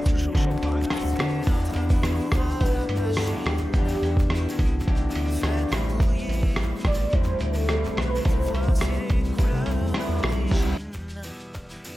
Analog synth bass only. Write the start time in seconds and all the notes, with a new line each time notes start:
0.06 D2
0.34 D3
0.63 D2
0.91 D2
1.05 D2
1.19 D3
1.47 E2
1.75 E2
2.32 D2
2.61 B1
2.89 G2
3.46 D#2
3.74 E2
4.02 E2
4.59 C2
4.88 B1
5.16 D2
5.43 D2
5.72 A1
6.28 A1
6.85 A1
7.13 E2
7.40 D2
7.97 B1
8.26 C2
8.53 C2
9.10 C2
9.52 C3
9.67 C2
9.81 E2
10.09 E2
10.23 A#1
10.37 B1
10.52 C2